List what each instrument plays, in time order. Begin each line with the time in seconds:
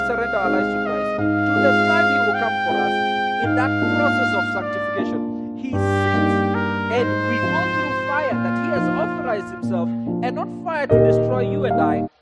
Already playing: grand piano C2 G#3 C4 D#4
0.11 trumpet F5
0.44 grand piano G#3 C4 D#4
0.86 trumpet D#5
1.18 grand piano G#2, trumpet F5
1.56 grand piano G#3 C4 F4
2.34 trumpet G5
2.69 grand piano G#3 C4 F4
3.43 grand piano G#2, trumpet F5
3.82 grand piano A#3 D4 F4
4.62 trumpet D5
4.98 grand piano A#3 D4 F4
5.73 grand piano G2, trumpet G4
6.13 grand piano G3 A#3 D#4
6.55 trumpet A#4
6.97 grand piano G#2, trumpet C5
7.43 grand piano F3 C4 F4
8.31 grand piano A#2, trumpet F4
8.76 grand piano F3 D#4 F4
9.63 grand piano A#2
10.06 grand piano F3 D4 F4
10.89 grand piano D#1 D#2 G4 A#4 D#5
11.33 grand piano G3
11.71 grand piano A#3 D#4 F5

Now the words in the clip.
surrender our lives to Christ, to the time He will come for us, in that process of sanctification. He sits And we go through fire that He has authorized Himself, and not fire to destroy you and I,